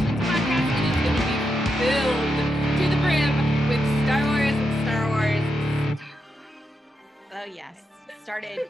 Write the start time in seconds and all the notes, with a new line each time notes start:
Already playing: A3 F4 C5
0.09 D1 D2 A2
0.21 A#1 A#2 F3 A#3, snare
0.35 snare
0.44 C2 C3 G3 C4
0.58 high tom
0.69 G#1 G#2 D#3 G#3, mid tom
0.93 D1 D2 A2 D3, floor tom
1.06 floor tom
1.17 D1 D2 A2 D3 A3 F4 D5, kick, snare
1.65 D1 D2 A2, kick, crash
1.69 D3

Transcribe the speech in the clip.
Twins Podcast. It is going to be filled to the brim with Star Wars, Star Wars, Star Wars. Oh yes. Started